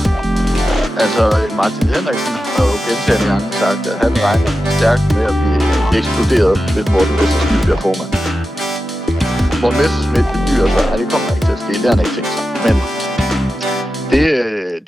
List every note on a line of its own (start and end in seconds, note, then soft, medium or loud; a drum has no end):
0.00 2.54 D3 medium
0.05 0.21 F1 medium
0.05 2.55 A3 medium
0.05 2.55 C4 medium
0.05 2.55 F4 medium
0.05 0.68 G4 loud
0.05 kick loud
0.05 open hi-hat soft
0.23 0.84 F1 loud
0.23 open hi-hat soft
0.36 open hi-hat soft
0.47 open hi-hat soft
0.55 0.67 G3 medium
0.55 0.67 A3 medium
0.55 0.67 C4 medium
0.55 0.67 D4 medium
0.55 0.67 G4 loud
0.55 snare medium
0.55 open hi-hat soft
0.58 open hi-hat medium
0.68 snare medium
0.68 open hi-hat soft
0.71 snare medium
0.74 snare medium
0.77 snare medium
0.83 snare loud
0.83 open hi-hat soft
1.00 1.17 G3 loud
1.00 1.17 A3 loud
1.00 1.17 C4 medium
1.00 1.17 D4 medium
1.00 1.17 G4 loud
1.00 open hi-hat medium
1.18 kick medium
1.18 open hi-hat soft
1.31 1.43 E4 medium
1.31 kick loud
1.31 open hi-hat soft
1.50 1.58 E4 medium
1.50 open hi-hat soft
1.63 snare medium
1.63 open hi-hat medium
1.81 1.93 A1 loud
1.81 kick loud
1.81 open hi-hat soft
1.94 snare loud
1.94 open hi-hat soft
2.13 2.25 G3 loud
2.13 2.25 A3 loud
2.13 2.25 C4 medium
2.13 2.25 D4 medium
2.13 2.25 G4 loud
2.13 open hi-hat soft
2.26 2.65 D4 loud
2.26 open hi-hat medium
2.35 snare medium
2.44 3.03 G3 loud
2.44 3.03 B3 loud
2.44 3.03 D4 medium
2.44 3.03 E4 medium
2.44 3.03 G4 loud
2.44 open hi-hat soft
2.47 open hi-hat soft
2.53 open hi-hat soft
2.58 2.73 C2 medium
2.58 5.08 C3 medium
2.58 5.08 G3 medium
2.58 5.08 B3 medium
2.58 7.59 E5 medium
2.58 kick loud
2.58 open hi-hat soft
2.76 open hi-hat soft
2.89 open hi-hat medium
3.07 3.36 C2 loud
3.07 3.20 G3 loud
3.07 3.20 B3 loud
3.07 3.20 D4 medium
3.07 3.20 E4 medium
3.07 3.20 G4 loud
3.07 snare medium
3.07 open hi-hat soft
3.21 snare loud
3.21 open hi-hat soft
3.39 open hi-hat soft
3.52 3.70 G3 loud
3.52 3.70 B3 loud
3.52 3.69 D4 medium
3.52 3.69 E4 medium
3.52 3.70 G4 loud
3.52 open hi-hat medium
3.71 open hi-hat soft
3.84 open hi-hat soft
4.02 4.14 C2 loud
4.02 open hi-hat soft
4.15 4.31 G2 loud
4.15 4.40 G3 medium
4.15 4.40 B3 medium
4.15 4.40 D4 medium
4.15 4.40 E4 medium
4.15 4.40 G4 loud
4.15 snare medium
4.15 open hi-hat medium
4.34 4.45 E2 loud
4.34 kick loud
4.34 open hi-hat soft
4.47 5.08 G1 loud
4.47 snare loud
4.47 open hi-hat soft
4.65 4.78 G3 loud
4.65 4.78 B3 loud
4.65 4.78 D4 medium
4.65 4.78 E4 medium
4.65 4.78 G4 loud
4.65 open hi-hat soft
4.79 4.90 G4 medium
4.79 open hi-hat medium
4.97 5.06 G4 medium
4.97 open hi-hat soft
5.10 5.26 D2 medium
5.10 7.61 C3 medium
5.10 7.60 F3 medium
5.10 10.12 G3 medium
5.10 5.59 G4 loud
5.10 kick loud
5.10 open hi-hat soft
5.28 5.89 D2 loud
5.28 open hi-hat soft
5.60 5.72 G3 medium
5.60 5.72 C4 medium
5.60 5.72 E4 medium
5.60 5.72 F4 medium
5.60 5.72 G4 loud
5.60 6.05 A4 loud
5.60 snare medium
5.60 open hi-hat soft
5.73 snare loud
5.73 open hi-hat soft
5.92 6.52 D2 loud
5.92 open hi-hat soft
6.04 6.22 G3 loud
6.04 6.22 C4 loud
6.04 6.22 E4 medium
6.04 6.22 F4 loud
6.04 6.22 G4 loud
6.04 open hi-hat soft
6.14 open hi-hat soft
6.23 kick medium
6.23 open hi-hat medium
6.30 open hi-hat medium
6.37 kick loud
6.37 open hi-hat soft
6.55 6.66 F2 medium
6.55 open hi-hat soft
6.68 kick medium
6.68 snare soft
6.68 snare medium
6.68 open hi-hat medium
6.86 7.14 G3 medium
6.86 7.14 C4 medium
6.86 7.14 E4 medium
6.86 7.14 F4 medium
6.86 7.14 G4 medium
6.86 kick loud
6.86 open hi-hat soft
7.00 7.47 D2 loud
7.00 snare medium
7.00 open hi-hat soft
7.18 7.61 G3 loud
7.18 7.61 C4 loud
7.18 7.61 E4 medium
7.18 7.61 F4 medium
7.18 7.61 G4 loud
7.18 snare medium
7.18 open hi-hat soft
7.31 open hi-hat medium
7.41 snare medium
7.48 7.61 A1 loud
7.48 snare medium
7.48 open hi-hat soft
7.51 snare medium
7.55 snare medium
7.58 snare soft
7.62 7.79 E1 medium
7.62 12.64 D3 medium
7.62 10.13 B3 medium
7.62 10.13 E4 medium
7.62 kick loud
7.62 snare soft
7.62 open hi-hat soft
7.65 snare soft
7.70 snare soft
7.81 open hi-hat soft
7.94 open hi-hat medium
8.12 8.42 E2 loud
8.12 8.25 G3 loud
8.12 8.25 B3 loud
8.12 8.25 D4 medium
8.12 8.25 E4 medium
8.12 8.25 G4 loud
8.12 snare medium
8.12 open hi-hat soft
8.26 snare loud
8.26 open hi-hat soft
8.44 open hi-hat soft
8.57 8.75 G3 loud
8.57 8.75 B3 loud
8.57 8.75 D4 medium
8.57 8.75 E4 medium
8.57 8.75 G4 loud
8.57 open hi-hat medium
8.76 open hi-hat soft
8.89 open hi-hat soft
9.08 9.19 E2 loud
9.08 open hi-hat soft
9.20 9.36 B1 loud
9.20 9.46 G3 medium
9.20 9.46 B3 medium
9.20 9.46 D4 medium
9.20 9.46 E4 medium
9.20 9.46 G4 loud
9.20 snare medium
9.20 open hi-hat medium
9.39 9.50 G1 loud
9.39 kick loud
9.39 open hi-hat soft
9.52 10.14 D2 medium
9.52 snare loud
9.52 open hi-hat soft
9.71 9.83 G3 loud
9.71 9.83 B3 loud
9.71 9.83 D4 medium
9.71 9.83 E4 medium
9.71 9.83 G4 loud
9.71 open hi-hat soft
9.84 9.96 G4 medium
9.84 open hi-hat medium
10.02 10.11 G4 medium
10.02 open hi-hat soft
10.15 10.31 F1 medium
10.15 12.66 A3 medium
10.15 12.66 C4 medium
10.15 12.66 F4 medium
10.15 10.79 G4 loud
10.15 kick loud
10.15 open hi-hat soft
10.34 10.94 F1 loud
10.34 open hi-hat soft
10.47 open hi-hat medium
10.56 open hi-hat soft
10.65 10.78 G3 medium
10.65 10.78 A3 medium
10.65 10.78 C4 medium
10.65 10.78 D4 medium
10.65 10.78 G4 loud
10.65 snare medium
10.79 snare loud
10.79 open hi-hat soft
10.97 open hi-hat soft
11.10 11.27 G3 loud
11.10 11.27 A3 loud
11.10 11.27 C4 medium
11.10 11.27 D4 medium
11.10 11.27 G4 loud
11.10 open hi-hat medium
11.29 kick medium
11.29 open hi-hat soft
11.42 11.54 E4 medium
11.42 kick loud
11.42 open hi-hat soft
11.60 11.69 E4 medium
11.60 open hi-hat soft
11.74 snare medium
11.74 open hi-hat medium
11.92 12.03 A1 loud
11.92 kick loud
11.92 open hi-hat soft
12.05 snare loud
12.05 open hi-hat soft
12.23 12.36 G3 loud
12.23 12.35 A3 loud
12.23 12.36 C4 medium
12.23 12.36 D4 medium
12.23 12.36 G4 loud
12.23 open hi-hat soft
12.37 12.76 D4 loud
12.37 open hi-hat medium
12.55 13.14 G3 loud
12.55 13.14 B3 loud
12.55 13.14 D4 medium
12.55 13.14 E4 medium
12.55 13.14 G4 loud
12.55 snare medium
12.55 open hi-hat soft
12.62 open hi-hat soft
12.68 12.84 C2 medium
12.68 14.26 C3 medium
12.68 14.26 G3 medium
12.68 14.26 B3 medium
12.68 14.26 E4 medium
12.68 kick loud
12.68 open hi-hat soft
12.78 open hi-hat soft
12.87 open hi-hat soft
12.89 open hi-hat soft
12.95 open hi-hat soft
13.00 open hi-hat medium
13.10 open hi-hat soft
13.18 13.47 C2 loud
13.18 13.30 G3 loud
13.18 13.30 B3 loud
13.18 13.30 D4 medium
13.18 13.30 E4 medium
13.18 13.30 G4 loud
13.18 snare medium
13.31 snare loud
13.31 open hi-hat soft
13.50 open hi-hat soft
13.63 13.80 G3 loud
13.63 13.80 B3 loud
13.63 13.80 D4 medium
13.63 13.80 E4 medium
13.63 13.80 G4 loud
13.63 open hi-hat medium
13.94 open hi-hat soft
14.13 14.24 C2 loud
14.13 open hi-hat soft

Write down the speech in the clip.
Altså, Martin Henriksen har jo gentagende gange sagt, at han regner stærkt med at blive ekskluderet, hvis Morten Messersmith bliver formand. Morten Messersmith bedyrer så, at det kommer ikke til at ske. Det har han ikke tænkt sig. Men det,